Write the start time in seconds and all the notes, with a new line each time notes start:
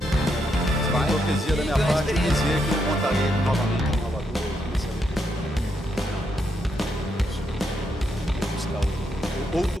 Already playing: D1
0.00 A4 C5
0.12 D1 D2 A4 C5, kick, open hi-hat
0.27 D1 D2 F4 A4, snare, open hi-hat
0.41 F4 A4
0.53 F1 F2 F4 A4, kick, open hi-hat
0.67 D1 D2 F3 A3 D4 A4, kick, open hi-hat
0.94 D1 D2, open hi-hat
1.08 G1 G2, snare, open hi-hat
1.35 open hi-hat
1.49 D1 D2, kick, open hi-hat
1.63 snare
1.75 D1 D2, kick, open hi-hat
1.89 D1 D2, snare, open hi-hat
2.16 F1 F2, kick, open hi-hat
2.28 D1 D2 F3 A3 D4 F4 G#4, kick, open hi-hat
2.32 A4
2.46 F4 A4
2.56 D1 D2 D4 G4, open hi-hat
2.71 G1 G2 D4 G4, snare, open hi-hat
2.85 D4 F4
2.98 D4 F4, open hi-hat
3.11 G1 G2 F4, snare
3.26 high tom
3.37 F3 A3 D4
3.46 mid tom
3.52 A1 A2, snare
3.78 D1 D2, floor tom
3.86 floor tom
3.93 D1, kick, open hi-hat
4.19 D1
4.33 D1, snare, open hi-hat
4.59 D1
4.75 D1, kick, open hi-hat
4.90 snare
5.02 D1, kick
5.16 A1, snare, open hi-hat
5.43 D2
5.57 G1, kick, open hi-hat
5.84 G1
5.97 G1, snare, open hi-hat
6.26 G1
6.38 G1, kick, open hi-hat
6.65 G1, kick
6.79 D1, snare, open hi-hat
7.07 G2
7.19 D1, kick, open hi-hat
7.47 D1
7.60 D1, snare, open hi-hat
7.89 D1
8.01 D1, kick, open hi-hat
8.16 snare
8.28 D1, kick
8.42 A1, snare, open hi-hat
8.70 D2
8.82 D1, kick, open hi-hat
9.11 D1
9.23 D1, snare, open hi-hat
9.51 D1
9.63 D1, kick, open hi-hat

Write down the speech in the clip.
mundo. também. É. Seria Vai hipocrisia da minha parte eu dizer que eu montaria de- novamente um lavador e começaria tudo de novo. Uhum. Não, não, não faria isso. Eu, ia buscar o, o- outro